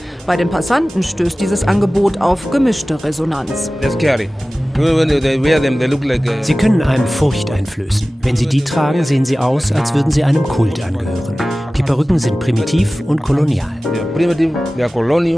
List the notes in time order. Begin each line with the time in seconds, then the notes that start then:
0.20 closed hi-hat
0.32 F3 A#3 D#4 G#4 C5, closed hi-hat
0.67 closed hi-hat
0.89 closed hi-hat
1.02 G2, closed hi-hat
1.25 E2, closed hi-hat
1.38 F2 D#3 G#3 C#4 G4 A#4, closed hi-hat
1.61 G#2
1.72 C3, closed hi-hat
1.95 F3, closed hi-hat
2.07 G3, closed hi-hat
2.31 D#3
2.42 F3 A#3 D#4 G#4 C5, closed hi-hat
2.77 closed hi-hat
2.99 closed hi-hat
3.12 closed hi-hat
3.34 closed hi-hat
3.47 G#3 C#4 G4 C5 D#5, closed hi-hat
3.82 A#2 F3 A#3 D#4 G#4 C5, closed hi-hat
4.04 G2, closed hi-hat
4.17 G#2, closed hi-hat
4.39 A#2, closed hi-hat
4.51 C3, closed hi-hat
4.75 C#3
4.86 C3, closed hi-hat
5.09 D#3, closed hi-hat
5.21 C#3, closed hi-hat
5.44 D3 F3 A#3 D#4 G#4 C5, closed hi-hat
5.56 D#3, closed hi-hat
5.79 D3
5.91 C#3, closed hi-hat
6.14 C3
6.26 C#3, closed hi-hat
6.49 A#2 F3 A#3 D#4 G#4 C5, closed hi-hat
6.61 C3, closed hi-hat
6.84 C#3
6.96 A#2 G3 C4 F4 A#4 C#5, closed hi-hat
7.18 G2, closed hi-hat
7.31 G#2 F3 A#3 D#4 G#4 C5, closed hi-hat
7.54 G2
7.65 F2, closed hi-hat
7.89 G#2
8.01 A#2, closed hi-hat
8.23 C3, closed hi-hat
8.35 C#3, closed hi-hat
8.58 closed hi-hat
8.71 F3 A#3 D#4 G#4 C5, closed hi-hat
9.06 closed hi-hat
9.28 closed hi-hat
9.41 closed hi-hat
9.63 G#2, closed hi-hat
9.75 A#2, closed hi-hat
10.10 C#3, closed hi-hat
10.33 F3 A#3 D#4 G#4 C5, closed hi-hat
10.45 A#2, closed hi-hat
10.81 closed hi-hat
11.05 C3 G3 F4 A#4 C#5
11.15 G#2, closed hi-hat
11.38 A#2 F3 A#3 D#4 G#4 A#4, closed hi-hat
11.51 closed hi-hat
11.74 C#3
11.86 closed hi-hat
12.09 A#2
12.21 F3 A#3 D#4 G#4 C5, closed hi-hat
12.56 D#3 G#3 C#4 G4 A#4, closed hi-hat
12.78 G#2, closed hi-hat
12.91 A#2, closed hi-hat
13.26 C#3, closed hi-hat
13.48 closed hi-hat
13.60 A#2, closed hi-hat
13.82 D#3 G#3 C#4 G4 A#4, closed hi-hat
13.95 closed hi-hat
14.30 closed hi-hat
14.54 G3 C4 F4 A#4 C#5
14.66 closed hi-hat
14.88 closed hi-hat